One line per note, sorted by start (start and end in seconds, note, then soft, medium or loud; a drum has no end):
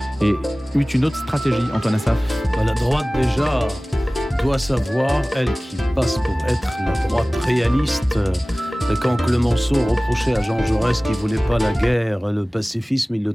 0.00 1.82 C2 medium
0.00 2.04 A#3 medium
0.00 2.04 D4 medium
0.00 2.03 G4 medium
0.00 2.03 E5 medium
0.00 0.14 A5 medium
0.00 riser medium
0.12 maracas soft
0.20 0.31 D4 medium
0.20 0.31 E4 medium
0.20 0.31 A#4 medium
0.20 0.31 C5 medium
0.20 0.37 D6 medium
0.20 maracas medium
0.44 0.54 D4 medium
0.44 0.54 E4 medium
0.44 0.54 A#4 medium
0.44 0.54 C5 loud
0.44 maracas medium
0.59 maracas soft
0.66 maracas medium
0.81 maracas soft
0.90 maracas medium
1.05 maracas soft
1.13 1.25 E6 medium
1.13 maracas soft
1.28 1.92 E6 medium
1.28 maracas soft
1.36 maracas medium
1.51 1.57 D4 medium
1.51 1.57 E4 medium
1.51 1.57 A#4 medium
1.51 1.57 C5 medium
1.51 maracas soft
1.60 maracas soft
1.75 high woodblock medium
1.83 maracas medium
1.98 maracas soft
2.06 2.39 A#1 loud
2.06 7.37 C4 medium
2.06 2.17 D4 medium
2.06 3.68 D4 medium
2.06 2.17 E4 medium
2.06 5.52 A4 medium
2.06 2.17 A4 medium
2.06 2.17 C5 medium
2.06 11.94 E5 medium
2.06 kick loud
2.06 closed hi-hat medium
2.06 maracas soft
2.29 2.45 D4 medium
2.29 2.45 E4 medium
2.29 2.45 A4 medium
2.29 2.45 C5 medium
2.29 open hi-hat loud
2.29 maracas medium
2.44 2.85 A#1 loud
2.44 2.88 A5 medium
2.44 kick loud
2.44 closed hi-hat soft
2.44 maracas medium
2.53 cross-stick loud
2.53 maracas soft
2.68 closed hi-hat medium
2.76 cross-stick medium
2.76 open hi-hat loud
2.76 maracas medium
2.91 2.97 F1 medium
2.91 3.35 G5 medium
2.91 cross-stick medium
2.91 closed hi-hat medium
2.91 maracas medium
2.99 closed hi-hat medium
2.99 maracas soft
3.14 3.21 F1 medium
3.14 3.57 D4 medium
3.14 3.57 E4 medium
3.14 3.57 A4 medium
3.14 3.57 C5 medium
3.22 kick loud
3.22 open hi-hat loud
3.22 maracas medium
3.37 3.66 A#1 medium
3.37 3.50 C6 medium
3.37 closed hi-hat medium
3.37 maracas medium
3.46 cross-stick loud
3.46 maracas soft
3.61 3.67 D4 loud
3.61 3.67 E4 medium
3.61 3.67 A4 medium
3.61 3.67 D5 loud
3.61 kick medium
3.61 closed hi-hat medium
3.69 9.47 G4 medium
3.69 open hi-hat medium
3.69 maracas loud
3.84 closed hi-hat soft
3.84 maracas medium
3.92 4.25 F1 loud
3.92 4.03 E4 medium
3.92 4.03 F4 medium
3.92 4.03 G4 medium
3.92 4.03 A4 medium
3.92 kick loud
3.92 closed hi-hat medium
3.92 maracas soft
4.07 cross-stick medium
4.15 4.26 E4 medium
4.15 4.26 F4 medium
4.15 4.26 G4 medium
4.15 4.26 A4 loud
4.15 4.27 A5 medium
4.15 open hi-hat loud
4.15 maracas loud
4.30 4.71 F1 loud
4.30 4.43 F5 medium
4.30 kick loud
4.30 closed hi-hat soft
4.30 maracas medium
4.39 cross-stick loud
4.39 maracas soft
4.54 closed hi-hat medium
4.62 open hi-hat medium
4.62 maracas medium
4.77 4.83 C2 medium
4.77 4.84 D5 medium
4.77 cross-stick medium
4.77 closed hi-hat medium
4.77 maracas medium
4.85 5.32 D5 loud
4.85 closed hi-hat medium
4.85 maracas soft
5.00 cross-stick medium
5.09 5.19 E4 medium
5.09 5.19 F4 medium
5.09 5.19 G4 medium
5.09 5.19 C5 loud
5.09 kick loud
5.09 open hi-hat loud
5.09 maracas loud
5.24 closed hi-hat medium
5.24 maracas medium
5.32 cross-stick loud
5.32 maracas soft
5.47 5.53 C2 loud
5.47 5.53 E4 medium
5.47 5.53 F4 medium
5.47 5.53 G4 medium
5.47 5.53 A4 medium
5.47 closed hi-hat medium
5.47 high woodblock medium
5.55 7.39 F3 medium
5.55 open hi-hat medium
5.55 maracas medium
5.70 closed hi-hat soft
5.70 maracas medium
5.78 6.11 D2 loud
5.78 5.89 E4 medium
5.78 5.89 F4 medium
5.78 5.89 G4 medium
5.78 5.89 C5 loud
5.78 kick loud
5.78 closed hi-hat medium
5.78 maracas soft
6.02 6.17 E4 medium
6.02 6.17 F4 medium
6.02 6.17 G4 medium
6.02 6.17 C5 medium
6.02 open hi-hat loud
6.02 maracas loud
6.16 6.57 D2 loud
6.16 6.60 A5 medium
6.16 kick loud
6.16 closed hi-hat soft
6.16 maracas medium
6.25 cross-stick loud
6.25 maracas soft
6.40 closed hi-hat medium
6.48 cross-stick medium
6.48 open hi-hat medium
6.48 maracas loud
6.63 6.69 C2 medium
6.63 7.07 G5 loud
6.63 cross-stick medium
6.63 closed hi-hat medium
6.63 maracas medium
6.72 closed hi-hat medium
6.72 maracas soft
6.86 6.93 A1 medium
6.86 7.29 E4 medium
6.86 7.29 F4 medium
6.86 7.29 G4 medium
6.86 7.29 C5 medium
6.95 kick loud
6.95 open hi-hat loud
6.95 maracas loud
7.10 7.38 D2 loud
7.10 7.22 C6 medium
7.10 closed hi-hat medium
7.10 maracas medium
7.18 cross-stick loud
7.18 maracas soft
7.33 7.39 E4 loud
7.33 7.39 F4 loud
7.33 7.39 G4 medium
7.33 7.39 D5 loud
7.33 kick medium
7.33 closed hi-hat medium
7.41 9.49 A#3 medium
7.41 11.10 D4 medium
7.41 7.58 A5 medium
7.41 open hi-hat medium
7.41 maracas loud
7.56 closed hi-hat soft
7.56 maracas medium
7.64 7.97 C2 loud
7.64 7.75 D4 medium
7.64 7.75 E4 medium
7.64 7.75 A#4 medium
7.64 7.75 C5 medium
7.64 7.81 D6 medium
7.64 kick loud
7.64 closed hi-hat medium
7.64 maracas soft
7.79 cross-stick medium
7.88 7.98 D4 loud
7.88 7.98 E4 medium
7.88 7.98 A#4 loud
7.88 7.98 C5 loud
7.88 open hi-hat loud
7.88 maracas loud
8.02 8.43 C2 loud
8.02 kick loud
8.02 closed hi-hat soft
8.02 maracas medium
8.11 cross-stick loud
8.11 maracas soft
8.26 closed hi-hat medium
8.34 open hi-hat medium
8.34 maracas medium
8.49 8.56 A#1 medium
8.49 cross-stick medium
8.49 closed hi-hat medium
8.49 maracas medium
8.58 8.69 E6 medium
8.58 closed hi-hat medium
8.58 maracas soft
8.72 9.36 E6 medium
8.72 cross-stick medium
8.81 8.91 D4 medium
8.81 8.91 E4 medium
8.81 8.91 A#4 medium
8.81 8.91 D5 loud
8.81 kick loud
8.81 open hi-hat loud
8.81 maracas loud
8.96 closed hi-hat medium
8.96 maracas medium
9.04 cross-stick loud
9.04 maracas soft
9.19 9.43 E2 medium
9.19 9.25 D4 medium
9.19 9.25 E4 medium
9.19 9.25 A#4 medium
9.19 9.25 C5 loud
9.19 closed hi-hat medium
9.19 high woodblock medium
9.27 open hi-hat medium
9.27 maracas medium
9.42 9.48 C2 loud
9.42 closed hi-hat soft
9.42 maracas medium
9.50 9.83 A#1 loud
9.50 11.94 C4 medium
9.50 9.61 D4 medium
9.50 9.61 E4 medium
9.50 11.94 A4 medium
9.50 9.61 A4 medium
9.50 9.61 C5 loud
9.50 kick loud
9.50 closed hi-hat medium
9.50 maracas soft
9.74 9.90 D4 medium
9.74 9.90 E4 medium
9.74 9.90 A4 medium
9.74 9.90 C5 medium
9.74 open hi-hat loud
9.74 maracas loud
9.89 10.29 A#1 loud
9.89 10.32 A5 medium
9.89 kick loud
9.89 closed hi-hat soft
9.89 maracas medium
9.97 cross-stick loud
9.97 maracas soft
10.12 closed hi-hat medium
10.20 cross-stick medium
10.20 open hi-hat medium
10.20 maracas medium
10.35 10.42 F1 medium
10.35 10.79 G5 loud
10.35 cross-stick medium
10.35 closed hi-hat medium
10.35 maracas medium
10.44 closed hi-hat medium
10.44 maracas soft
10.58 10.65 F1 medium
10.58 11.01 D4 medium
10.58 11.01 E4 medium
10.58 11.01 A4 medium
10.58 11.01 C5 medium
10.67 kick loud
10.67 open hi-hat loud
10.67 maracas medium
10.81 11.10 A#1 loud
10.81 10.94 C6 medium
10.81 closed hi-hat medium
10.81 maracas medium
10.90 cross-stick loud
10.90 maracas soft
11.05 11.11 D4 loud
11.05 11.11 E4 medium
11.05 11.11 A4 medium
11.05 11.11 D5 loud
11.05 kick medium
11.05 closed hi-hat medium
11.13 11.94 G4 medium
11.13 open hi-hat medium
11.13 maracas medium
11.28 closed hi-hat soft
11.28 maracas medium
11.37 11.69 F1 loud
11.37 11.47 E4 medium
11.37 11.47 F4 medium
11.37 11.47 G4 medium
11.37 11.47 A4 medium
11.37 kick loud
11.37 closed hi-hat medium
11.37 maracas soft
11.52 cross-stick medium
11.60 11.70 E4 loud
11.60 11.70 F4 medium
11.60 11.70 G4 medium
11.60 11.70 A4 loud
11.60 11.72 A5 medium
11.60 open hi-hat loud
11.60 maracas medium
11.74 11.94 F1 loud
11.74 11.87 F5 medium
11.74 kick loud
11.74 closed hi-hat soft
11.74 maracas medium
11.83 cross-stick loud
11.83 maracas soft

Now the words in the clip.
et, eut une autre stratégie, Antoine Assaf? Bah, La droite, déjà, doit savoir, elle qui passe pour être la droite réaliste, euh, quand Clemenceau reprochait à Jean Jaurès qu'il voulait pas la guerre, le pacifisme, il le